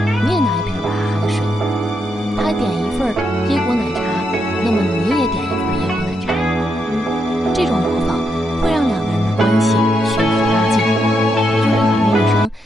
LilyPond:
<<
  \new Staff \with { instrumentName = "String section" } { \time 4/4 \key a \major \tempo 4 = 77 << { <gis' d'''>1 | <a e'''>1 | <gis' d'''>1 | <cis'' cis'''>2.~ <cis'' cis'''>8 <gis' d'''>8 | } \\ { e''4. fis''2~ fis''8~ | fis''1 | e''1 | gis''2.~ gis''8 e''8 | } >> }
  \new Staff \with { instrumentName = "Violin section" } { \time 4/4 \key a \major r1 | r1 | r1 | <e' cis'' gis''>2.~ <e' cis'' gis''>8 <b gis' e''>8 | }
  \new Staff \with { instrumentName = "Clean electric guitar" } { \time 4/4 \key a \major b'2 r2 | cis'8 d'4 cis'4 e'4 fis'8 | gis'2. r4 | b'4 a'8. cis''8. a'4 b'8 | }
  \new Staff \with { instrumentName = "Grand piano" } { \time 4/4 \key a \major <b d' e' gis'>4 <b d' e' gis'>8 <b d' e' gis'>8 <b d' e' gis'>4 <b d' e' gis'>4 | <a e' f' fis' cis''>4 <a e' fis' cis''>8 <a cis' e' fis'>8 <a cis' e' gis'>4 <a cis' e' fis'>4 | <b d' e' gis'>4 <b d' e' gis'>8 <b d' e' fis'>8 <b d' e' gis'>4 <b d' e' gis'>4 | <a cis' e' gis'>4 <a cis' e' a'>4 <a c' cis' e'>4 <a cis' e' a'>8 <b d' e' gis'>8 | }
  \new Staff \with { instrumentName = "Grand piano" } { \clef bass \time 4/4 \key a \major gis,4 r2. | r1 | e4. r2 r8 | a,4. r2 gis,8 | }
  \new Staff \with { instrumentName = "Nylon-string guitar" } { \time 4/4 \key a \major r1 | r1 | r1 | <a, e gis cis' e'>8 <gis cis' e'>8 <a, e cis' e'>4 <e gis cis' e'>8 <cis' e'>8 <a, e cis' e'>8 <b d' e'>8 | }
  \new Staff \with { instrumentName = "Cello section" } { \clef bass \time 4/4 \key a \major gis,8 r16 fis,16 gis,4. gis,4 e,8 | fis,8. e,16 fis,4. fis,4. | e,8. d,16 e,4. e,4 gis,8 | a,4 a,4. a,4 gis,8 | }
>>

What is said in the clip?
你也拿一瓶娃哈哈的水。他点一份椰果奶茶，那么你也点一份椰果奶茶。这种模仿会让两个人的关系迅速拉近。这就是很多女生